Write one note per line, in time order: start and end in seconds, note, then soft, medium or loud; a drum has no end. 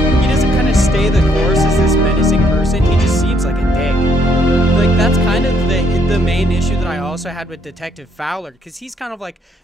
0.00 1.16 D#1 medium
0.00 1.12 D#3 medium
0.00 1.12 G3 medium
0.00 1.15 G3 medium
0.00 1.12 C4 medium
0.00 1.12 D#4 medium
0.00 1.14 D#4 medium
0.00 2.79 G4 medium
0.00 1.11 D#5 medium
0.00 1.12 D#5 medium
0.00 0.29 F5 soft
0.00 1.15 G5 medium
0.13 0.21 D#2 medium
0.13 0.25 C3 medium
0.13 0.32 G3 medium
0.13 taiko medium
0.33 0.41 D#2 soft
0.33 0.41 D#3 soft
0.33 0.46 G3 medium
0.54 0.62 D#2 soft
0.54 0.62 C3 soft
0.54 0.67 C4 medium
0.74 0.82 D#2 medium
0.74 0.87 C3 medium
0.74 0.93 G3 medium
0.74 taiko medium
0.95 1.03 D#2 soft
0.95 1.03 D#3 soft
0.95 1.07 C4 medium
1.14 2.76 D#1 medium
1.14 1.24 D#2 medium
1.14 2.45 D#3 soft
1.14 1.28 D#3 medium
1.14 1.34 G3 soft
1.14 2.45 G3 soft
1.14 2.76 G3 medium
1.14 1.88 A#3 soft
1.14 1.88 D#4 soft
1.14 2.76 D#4 medium
1.14 2.39 G4 medium
1.14 2.57 D#5 soft
1.14 2.76 D#5 medium
1.14 2.57 G5 soft
1.14 taiko medium
1.56 1.65 D#2 soft
1.56 1.65 D#3 soft
1.56 1.69 D#4 medium
1.56 2.76 G5 soft
1.76 1.85 D#2 medium
1.76 1.89 D#3 medium
1.76 1.96 G3 soft
1.96 2.06 D#2 soft
1.96 2.04 D#3 soft
1.96 2.10 G3 medium
1.96 2.36 D#4 soft
2.17 2.26 D#2 soft
2.17 2.25 D#3 soft
2.17 2.30 A#3 medium
2.37 2.47 D#2 soft
2.37 2.51 D#3 medium
2.37 2.57 G3 soft
2.37 2.80 A#3 soft
2.37 taiko medium
2.79 3.03 F1 medium
2.79 3.04 F2 soft
2.79 6.84 C3 soft
2.79 6.84 F3 soft
2.79 3.04 A3 soft
2.79 6.84 A3 soft
2.79 6.85 A3 medium
2.79 6.85 C4 medium
2.79 6.85 F4 soft
2.79 6.85 F4 medium
2.79 3.04 F4 medium
2.79 3.04 C5 soft
2.79 6.84 F5 medium
2.79 3.04 F5 soft
2.79 taiko soft
2.79 sub drop medium
3.62 6.85 F1 medium
3.62 6.85 F2 medium
3.62 6.85 A3 soft
3.62 6.85 F4 medium
3.62 6.85 C5 soft
3.62 6.85 F5 medium
3.62 taiko soft